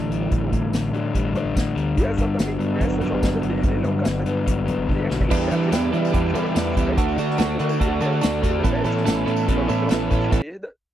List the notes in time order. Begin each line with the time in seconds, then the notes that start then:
Already playing: D3 E3 G3 A3 D4 G4
0.09 A1 G3, closed hi-hat
0.31 A1 A2, kick, closed hi-hat
0.52 A2 D3, kick, closed hi-hat
0.72 A1 D3, snare, closed hi-hat, tambourine
0.92 A2 D4, closed hi-hat
1.14 A1 G3, kick, closed hi-hat
1.34 A2 D4, closed hi-hat
1.44 A1
1.55 A2 D3, kick, snare, closed hi-hat, tambourine
1.76 D2 G3, closed hi-hat
1.96 G1 G2 F#3 B3 D4 F#4 D6, kick, closed hi-hat
2.00 B4 D5 F#5
2.17 G2 D3, kick, closed hi-hat
2.39 G1 D3, snare, closed hi-hat, tambourine
2.59 G2 B3, closed hi-hat
2.79 G1 F#3, kick, closed hi-hat
3.00 G2 B3, closed hi-hat
3.11 G1
3.22 G2 D3, kick, snare, closed hi-hat, tambourine
3.42 G1 F#3, closed hi-hat
3.62 G1 G2, kick, closed hi-hat
3.83 G2 D3, closed hi-hat
4.04 G1 D3, snare, closed hi-hat, tambourine
4.26 G2 B3, closed hi-hat
4.46 G1 F#3, kick, closed hi-hat
4.67 G2 B3, closed hi-hat
4.78 G1
4.89 G2 D3, kick, high tom
5.10 B1 F#3, snare
5.20 kick
5.29 E2 E3 G3 B3 D4 E4 G4 B4 E5 G5 D6, kick, crash, tambourine
5.41 tambourine
5.50 E3 G3 B3 D4 E4 G4, closed hi-hat, tambourine
5.63 tambourine
5.71 E2 E3 G3 B3 D4 E4 G4, snare, closed hi-hat, tambourine
5.92 E3 G3 B3 D4 E4 G4, closed hi-hat, tambourine
6.05 snare, tambourine
6.13 E2 E3 G3 B3 D4 E4 G4, kick, closed hi-hat
6.33 E3 G3 B3 D4 E4 G4, closed hi-hat, tambourine
6.46 tambourine
6.54 E2 E3 G3 B3 D4 E4 G4, snare, closed hi-hat, tambourine
6.75 C#2 E3 G3 B3 D4 E4 G4, kick, closed hi-hat, tambourine
6.96 D2 D3 A3 D4 F#4 A4 D5 F#5, kick, closed hi-hat, tambourine
7.09 tambourine
7.17 D3 A3 D4 F#4, closed hi-hat, tambourine
7.30 snare
7.38 D2 D3 A3 D4 F#4, snare, closed hi-hat, tambourine
7.58 D3 A3 D4 F#4, closed hi-hat, tambourine
7.69 tambourine
7.80 D2 D3 A3 D4 F#4, kick, closed hi-hat
8.00 D3 A3 D4 F#4, closed hi-hat, tambourine
8.13 tambourine
8.21 D3 A3 D4, closed hi-hat, tambourine
8.23 D2 F#4, snare, tambourine
8.43 E2 D3 A3 D4 F#4, kick, closed hi-hat, tambourine
8.63 A1 A2 E3 A3 B3 C#4 E4 A4 E5 B5 C#6, kick, closed hi-hat, tambourine
8.75 tambourine
8.84 A2 E3 A3 B3 C#4 E4 A4, closed hi-hat, tambourine
8.95 snare, tambourine
9.05 A1 A2 E3 A3 B3 C#4 E4 A4, snare, closed hi-hat, tambourine
9.26 A2 E3 A3 B3 C#4 E4 A4, closed hi-hat, tambourine
9.37 tambourine
9.47 A1 A2 E3 A3 B3 C#4 E4 A4, kick, closed hi-hat
9.67 A2 E3 A3 B3 C#4 E4 A4, closed hi-hat, tambourine
9.89 A1 A2 E3 A3 B3 C#4, closed hi-hat, tambourine
9.91 E4 A4, snare, tambourine
10.09 A2 E3 A3 B3 C#4 E4 A4, kick, closed hi-hat, tambourine
10.29 A1 A2 E3 A3 B3 C#4 E4 A4, kick, closed hi-hat
10.33 tambourine